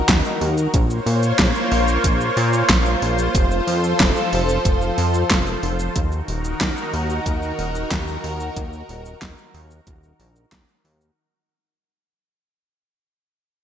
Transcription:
Already playing: analog synth pad D#3 D#4 F#4 A#4
0.09 analog synth bass D#2, kick, snare, clap, closed hi-hat, cabasa
0.25 cabasa
0.41 analog synth bass D#2, open hi-hat
0.58 cabasa
0.74 analog synth bass A#1, analog synth pad A#3 F4 C5 C#5, kick, closed hi-hat, cabasa
0.90 cabasa
1.06 analog synth bass A#2, open hi-hat
1.23 cabasa
1.39 analog synth bass A#1, kick, snare, clap, closed hi-hat, cabasa
1.55 cabasa
1.72 analog synth bass A#1, open hi-hat
1.88 cabasa
2.04 analog synth bass A#1, kick, closed hi-hat, cabasa
2.21 cabasa
2.37 analog synth bass A#2, open hi-hat
2.53 cabasa
2.69 analog synth bass A#1, kick, snare, clap, closed hi-hat, cabasa
2.86 cabasa
3.02 analog synth bass A#1, open hi-hat
3.19 cabasa
3.35 analog synth bass F1, analog synth pad F3 A4, kick, closed hi-hat, cabasa
3.51 cabasa
3.67 analog synth bass F2, open hi-hat
3.84 cabasa
4.00 analog synth bass F1, kick, snare, clap, closed hi-hat, cabasa
4.16 cabasa
4.33 analog synth bass F1, open hi-hat
4.49 cabasa
4.65 analog synth bass F1, kick, closed hi-hat, cabasa
4.82 cabasa
4.98 analog synth bass F2, open hi-hat
5.14 cabasa
5.30 analog synth bass F1, kick, snare, clap, closed hi-hat, cabasa
5.47 cabasa
5.63 analog synth bass F1, open hi-hat
5.79 cabasa
5.96 analog synth bass D#2, analog synth pad D#3 D#4 F#4 A#4, kick, closed hi-hat, cabasa
6.12 cabasa
6.28 analog synth bass D#1, open hi-hat
6.45 cabasa
6.61 analog synth bass D#2, kick, snare, clap, closed hi-hat, cabasa
6.77 cabasa
6.93 analog synth bass D#2, open hi-hat
7.10 cabasa
7.26 analog synth bass D#2, kick, closed hi-hat, cabasa
7.43 cabasa
7.59 analog synth bass D#1, open hi-hat
7.75 cabasa
7.91 analog synth bass D#2, kick, snare, clap, closed hi-hat, cabasa
8.08 cabasa
8.24 analog synth bass D#2, open hi-hat
8.40 cabasa
8.57 analog synth bass D#2, kick, closed hi-hat, cabasa
8.73 cabasa
8.89 analog synth bass D#1, open hi-hat
9.06 cabasa
9.22 analog synth bass D#2, kick, snare, clap, closed hi-hat, cabasa
9.38 cabasa
9.54 analog synth bass D#2, open hi-hat
9.71 cabasa
9.87 analog synth bass D#1, kick, closed hi-hat, cabasa
10.03 cabasa
10.20 analog synth bass A#1, open hi-hat
10.36 cabasa
10.52 analog synth bass D#2, kick, snare, clap, closed hi-hat, cabasa
10.69 cabasa
10.85 analog synth bass D#2, open hi-hat
11.01 cabasa

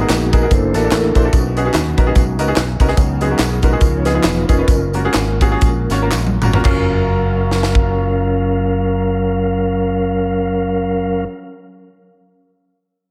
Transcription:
Already playing: upright piano G#2, tonewheel organ A#3 B3 D#4 F#4 G#4
0.00 upright piano B3 D#4 F#4 G#4 A#4
0.09 fingered electric bass A#1, snare, clap, closed hi-hat, tambourine
0.33 upright piano B3 D#4 F#4 G#4 A#4, tonewheel organ A#4, kick, closed hi-hat, tambourine
0.42 upright piano B3 D#4 F#4 G#4 A#4
0.50 fingered electric bass F#1, tonewheel organ A#3 D4 E4 A4 C5, kick, closed hi-hat, tambourine
0.74 fingered electric bass A1, upright piano A#3 D4 E4 F#4 A4, tonewheel organ D4 E4 A#4, snare, closed hi-hat, tambourine
0.84 upright piano A#3 D4 E4 F#4 A4
0.91 fingered electric bass A1, snare, clap, closed hi-hat, tambourine
1.15 fingered electric bass A#1, upright piano A#3 D4 E4 F#4 C5, kick, closed hi-hat, tambourine
1.24 upright piano A#3 D4 E4 F#4 A4
1.33 fingered electric bass B1, upright piano B2, tonewheel organ C#4 D#4 F#4, kick, closed hi-hat, tambourine
1.56 upright piano B3 C#4 D#4 F#4 G#4, closed hi-hat, tambourine
1.65 upright piano B3 C#4 D#4 F#4 G#4
1.74 fingered electric bass D#2, snare, clap, closed hi-hat, tambourine
1.97 fingered electric bass A#1, tonewheel organ G#3 C#4 D#4, upright piano B3 C#4 D#4 F#4 A#4, kick, closed hi-hat, tambourine
2.06 upright piano B3 C#4 D#4 F#4 G#4
2.15 fingered electric bass B1, kick, closed hi-hat, tambourine
2.39 fingered electric bass C#2, upright piano B3 C#4 D#4 F#4 A#4, closed hi-hat, tambourine
2.47 upright piano B3 C#4 D#4 F#4 G#4
2.56 fingered electric bass B1, snare, clap, closed hi-hat, tambourine
2.80 fingered electric bass C2, upright piano B3 C#4 D#4 F#4 A#4, kick, closed hi-hat, tambourine
2.88 upright piano B3 C#4 D#4 F#4 G#4, snare
2.97 fingered electric bass C#2, upright piano C#3, tonewheel organ F#3 B3 D#4, kick, closed hi-hat, tambourine
3.21 upright piano G#3 B3 C#4 F#4 G#4, tonewheel organ B3 G#4, closed hi-hat, tambourine
3.30 upright piano G#3 B3 C#4 F#4 A#4
3.39 fingered electric bass B1, snare, clap, closed hi-hat, tambourine
3.62 upright piano G#3 B3 C#4 F#4 A#4, tonewheel organ D#4 F4 A#4, kick, closed hi-hat, tambourine
3.72 upright piano G#3 B3 C#4 F#4 G#4
3.80 fingered electric bass C#2, upright piano C#3, tonewheel organ F3 B3 D#4, kick, closed hi-hat, tambourine
3.97 tonewheel organ C#5
4.05 upright piano B3 C#4 D#4 F4 G#4, tonewheel organ D#4 F4 B4, snare, closed hi-hat, tambourine
4.14 upright piano B3 C#4 D#4 F4 G#4
4.24 fingered electric bass E1, snare, clap, closed hi-hat, tambourine
4.48 fingered electric bass F1, upright piano B3 C#4 D#4 F4 G#4, tonewheel organ C#4 F4 A#4, kick, closed hi-hat, tambourine
4.58 upright piano B3 C#4 D#4 F4 B4
4.68 fingered electric bass F#1, kick, closed hi-hat, tambourine
4.93 tonewheel organ G#3 A#3 F4, upright piano A#3 C#4 F4 F#4 A#4, closed hi-hat, tambourine
5.04 upright piano A#3 C#4 F4 F#4 G#4
5.14 fingered electric bass G#1, snare, clap, closed hi-hat, tambourine
5.41 upright piano A#3 C#4 F4 F#4 G#4, kick, closed hi-hat, tambourine
5.51 upright piano A#3 C#4 F4 F#4 G#4
5.61 fingered electric bass A#1, kick, closed hi-hat, tambourine
5.90 fingered electric bass G#1, upright piano A#3 C#4 F4 F#4 C#5, snare, closed hi-hat, tambourine
6.02 upright piano A#3 C#4 F4 F#4 A#4
6.12 fingered electric bass A#1, tonewheel organ G#3 A#3 F4, snare, clap, tambourine
6.27 high tom
6.42 fingered electric bass G#1, upright piano A#3 C#4 F4 F#4 A#4, mid tom, tambourine
6.53 upright piano A#3 C#4 F4 F#4 A#4, floor tom
6.63 fingered electric bass F#1, upright piano F#2 C#4 F4 F#4, tonewheel organ F#3 C#4 A#4 F5, kick, clap, crash
6.67 upright piano A#4
7.51 snare
7.63 snare
7.75 kick

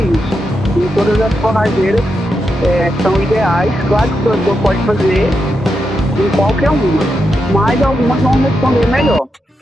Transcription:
0.00 picked electric bass C1, distorted electric guitar C2 G2
0.14 picked electric bass C1, distorted electric guitar C2 G2 C3, kick, open hi-hat
0.31 snare, open hi-hat
0.47 picked electric bass C1, distorted electric guitar C2 G2, open hi-hat
0.65 picked electric bass C1, distorted electric guitar C2 G2, kick, open hi-hat
0.80 picked electric bass G1, distorted electric guitar G2 D3 G3, open hi-hat
0.97 picked electric bass G#1, distorted electric guitar G#2 D#3 G#3, snare, open hi-hat
1.08 snare
1.14 picked electric bass C1, distorted electric guitar C2 G2 C3, kick, open hi-hat
1.31 picked electric bass C1, distorted electric guitar C2 G2 C3, kick, open hi-hat
1.47 picked electric bass C1, distorted electric guitar C2 G2, open hi-hat
1.65 picked electric bass D#1, distorted electric guitar D#2 A#2 D#3, snare, open hi-hat
1.81 picked electric bass C1, distorted electric guitar C2 G2, open hi-hat
1.97 picked electric bass F#1, distorted electric guitar F#2 C#3 F#3, kick, open hi-hat
2.14 picked electric bass A#1, distorted electric guitar A#2 F3 A#3, open hi-hat
2.31 picked electric bass C1, distorted electric guitar C2 G2, snare, open hi-hat
2.48 picked electric bass F1, distorted electric guitar F2 C3 F3, kick, open hi-hat
2.65 picked electric bass C#1, distorted electric guitar C#2 G#2 C#3, kick, open hi-hat
2.82 open hi-hat
2.99 picked electric bass F1, distorted electric guitar F2 C3 F3, snare, open hi-hat
3.14 picked electric bass C1, distorted electric guitar C2 G2 C3, kick, open hi-hat
3.32 picked electric bass D#1, distorted electric guitar D#2 A#2 D#3, snare
3.48 high tom
3.64 picked electric bass C1, distorted electric guitar C2 G2 C3, mid tom
3.81 floor tom
3.98 picked electric bass C1, distorted electric guitar C2 G2 C3, string section D#3 G3 C4 G4 C5, kick, crash
4.32 picked electric bass F1, distorted electric guitar F2 C3 F3, snare, open hi-hat
4.49 picked electric bass C1, distorted electric guitar C2 G2
4.65 picked electric bass A#1, distorted electric guitar A#2 F3 A#3, kick, open hi-hat
4.82 picked electric bass C1, distorted electric guitar C2 G2
4.93 snare
4.97 picked electric bass C1, distorted electric guitar C2 G2 C3, snare, open hi-hat
5.03 distorted electric guitar C2
5.15 picked electric bass F1, distorted electric guitar F2 C3 F3, kick
5.32 picked electric bass G1, distorted electric guitar G2 D3 G3, kick, open hi-hat
5.49 picked electric bass C1, distorted electric guitar C2 G2
5.65 picked electric bass C1, distorted electric guitar C2 G2 C3, snare, open hi-hat
5.98 picked electric bass C1, distorted electric guitar C2 G2, kick, open hi-hat
6.15 picked electric bass C#1, distorted electric guitar C#2 G#2 C#3
6.32 picked electric bass C1, distorted electric guitar C2 G2, snare, open hi-hat
6.48 picked electric bass F1, distorted electric guitar F2 C3 F3, kick
6.66 picked electric bass G#1, distorted electric guitar G#2 D#3 G#3, string section G#3 D#4 G#4 G#5, kick, open hi-hat
6.99 picked electric bass C2, distorted electric guitar C3 G3 C4, snare, open hi-hat
7.17 picked electric bass G#1, distorted electric guitar G#2 D#3
7.33 picked electric bass F2, distorted electric guitar F3 C4 F4, kick, open hi-hat
7.49 picked electric bass G#1, distorted electric guitar G#2 D#3
7.67 picked electric bass G#1, distorted electric guitar G#2 D#3 G#3, snare, open hi-hat
7.83 picked electric bass C2, distorted electric guitar C3 G3 C4, kick
7.99 picked electric bass D#2, distorted electric guitar D#3 A#3 D#4, snare
8.16 picked electric bass G#1, distorted electric guitar G#2 D#3, snare
8.33 picked electric bass G#1, distorted electric guitar G#2 D#3 G#3, kick
8.50 high tom
8.66 picked electric bass G#1, distorted electric guitar G#2 D#3 G#3, mid tom
8.82 picked electric bass F2, distorted electric guitar F3 C4 F4, kick
8.98 picked electric bass G#1, distorted electric guitar G#2 D#3 G#3, lead electric guitar A#5, floor tom
9.15 distorted electric guitar A#2, overdriven electric guitar F3, floor tom

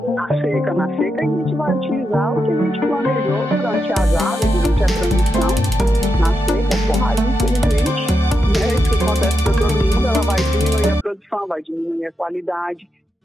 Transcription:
Already playing: string section A#2 A4 C5 G5, synth pluck G3 A3 D4, grand piano A3 A4
0.07 synth pluck A#3
0.30 synth pluck D3, string section A3 F#4 D5 F#5, grand piano D4 D5
0.52 synth pluck D3, grand piano C4 C5
0.76 synth pluck F#3
0.98 grand piano A#3 A#4, synth pluck D4
1.21 synth pluck D3, grand piano A3 A4
1.44 synth pluck D3
1.67 synth pluck F#3, grand piano C4 C5
1.91 synth pluck A3
2.13 synth pluck D3, grand piano A#3 A#4
2.35 synth pluck D3, grand piano A3 A4
2.59 synth pluck F#3
2.82 grand piano A#3 A#4, synth pluck D4
3.05 synth pluck D3, grand piano C4 C5
3.27 synth pluck D3
3.50 synth pluck F#3, grand piano D4 D5
3.73 synth pluck A3, grand piano D4 D5
3.96 808-style bass G1, synth pluck G3, string section A3 D5 G5 A5, grand piano D4 D5, kick, closed hi-hat, crash
4.19 synth pluck G3, grand piano C4 C5, closed hi-hat
4.42 808-style bass G1, synth pluck A3, closed hi-hat
4.64 808-style bass G1, grand piano A#3 A#4, synth pluck D4, kick, closed hi-hat
4.77 808-style bass G1, kick
4.88 synth pluck G3, grand piano A3 A4, snare, closed hi-hat
4.96 closed hi-hat
5.03 closed hi-hat
5.11 808-style bass G1, synth pluck G3, kick, closed hi-hat
5.19 closed hi-hat
5.26 closed hi-hat
5.34 synth pluck A3, grand piano C4 C5, closed hi-hat
5.42 closed hi-hat
5.49 closed hi-hat
5.56 808-style bass G2, synth pluck A#2, closed hi-hat
5.64 closed hi-hat
5.68 808-style bass G1, closed hi-hat
5.80 808-style bass G1, synth pluck G3, grand piano A#3 A#4, string section F#5, kick, closed hi-hat
5.87 closed hi-hat
5.95 closed hi-hat
6.02 synth pluck G3, grand piano A3 A4, closed hi-hat
6.14 808-style bass G1, kick
6.25 synth pluck A3, closed hi-hat
6.48 grand piano A#3 A#4, synth pluck D4, closed hi-hat
6.71 synth pluck G3, grand piano A3 A4, snare, closed hi-hat
6.94 synth pluck G3, closed hi-hat
7.17 synth pluck A3, closed hi-hat
7.40 808-style bass G1, synth pluck A#3, closed hi-hat, open hi-hat
7.48 closed hi-hat
7.55 closed hi-hat
7.63 808-style bass D2, synth pluck D3, grand piano D4 D5, string section D5 D6, kick, closed hi-hat
7.71 closed hi-hat
7.78 closed hi-hat
7.85 synth pluck D3, grand piano C4 C5, closed hi-hat
8.08 808-style bass D2, synth pluck F#3, closed hi-hat
8.31 808-style bass D2, grand piano A#3 A#4, synth pluck D4, kick, closed hi-hat
8.43 808-style bass D2, kick
8.54 synth pluck D3, grand piano A3 A4, snare, closed hi-hat
8.62 closed hi-hat
8.70 closed hi-hat
8.77 808-style bass D2, synth pluck D3, kick, closed hi-hat
8.85 closed hi-hat
8.93 closed hi-hat
9.00 synth pluck F#3, grand piano C4 C5, closed hi-hat
9.08 closed hi-hat
9.16 closed hi-hat
9.23 synth pluck A3, closed hi-hat
9.31 closed hi-hat
9.39 closed hi-hat
9.46 808-style bass D2, synth pluck D3, grand piano A#3 A#4, kick, closed hi-hat
9.54 cross-stick, closed hi-hat
9.61 closed hi-hat
9.68 808-style bass C2, synth pluck D3, grand piano A3 A4, closed hi-hat
9.81 808-style bass D2, kick
9.92 synth pluck F#3, closed hi-hat
10.15 grand piano A#3 A#4, synth pluck D4, closed hi-hat
10.23 closed hi-hat
10.30 closed hi-hat
10.38 synth pluck D3, grand piano C4 C5, snare, closed hi-hat
10.45 closed hi-hat
10.53 closed hi-hat
10.60 synth pluck D3, closed hi-hat
10.66 closed hi-hat
10.72 closed hi-hat
10.78 closed hi-hat
10.83 synth pluck F#3, grand piano D4 D5, closed hi-hat

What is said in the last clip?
na seca. Na seca a gente vai utilizar o que a gente planejou durante as águas, durante a transição. Na seca, a forragem, infelizmente, né, isso acontece para todo mundo, ela vai diminuir a produção, vai diminuir a qualidade,